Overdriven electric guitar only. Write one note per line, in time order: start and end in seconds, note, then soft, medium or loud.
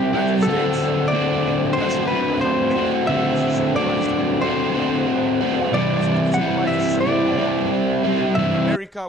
0.00 0.16 G3 medium
0.00 0.15 C4 medium
0.00 0.12 E4 medium
0.14 0.47 G3 medium
0.14 0.48 C4 medium
0.14 0.45 E4 medium
0.46 1.11 D3 loud
0.46 1.13 A3 medium
0.46 1.13 C4 medium
0.46 1.13 F#4 loud
1.11 1.76 D3 medium
1.11 1.78 A3 medium
1.11 1.79 C4 medium
1.11 1.79 F#4 medium
1.78 2.44 D3 loud
1.78 2.12 A3 loud
1.78 2.11 C4 loud
1.78 2.09 F#4 loud
2.10 2.77 A3 medium
2.10 2.77 C4 medium
2.10 2.74 F#4 medium
2.76 3.08 A3 medium
2.76 3.10 C4 medium
2.76 3.10 F#4 medium
3.08 3.74 D3 medium
3.08 3.75 A3 medium
3.08 3.77 C4 loud
3.08 3.77 F#4 loud
3.75 4.40 D3 medium
3.75 4.41 A3 medium
3.75 4.43 C4 medium
3.75 4.43 F#4 medium
4.42 5.07 D3 medium
4.42 4.76 A3 loud
4.42 4.75 C4 loud
4.42 4.73 F#4 loud
4.75 5.42 A3 medium
4.75 5.42 C4 medium
4.75 5.39 F#4 medium
5.41 5.72 A3 medium
5.41 5.73 C4 medium
5.41 5.71 F#4 medium
5.72 7.04 C3 medium
5.72 6.38 E3 medium
5.72 6.40 G3 medium
5.72 6.40 C4 medium
5.72 6.41 E4 loud
6.38 7.04 E3 medium
6.38 7.06 G3 medium
6.38 7.07 C4 medium
6.38 7.06 E4 loud
7.05 7.70 C3 medium
7.05 7.70 E3 medium
7.05 7.40 G3 loud
7.05 7.39 C4 loud
7.05 7.37 E4 loud
7.38 8.06 G3 medium
7.38 8.05 C4 medium
7.38 8.03 E4 medium
8.04 8.37 G3 medium
8.04 8.38 C4 medium
8.04 8.38 E4 medium
8.36 8.77 C3 medium
8.36 8.77 E3 medium
8.36 8.77 G3 medium
8.36 8.77 C4 medium
8.36 8.77 E4 medium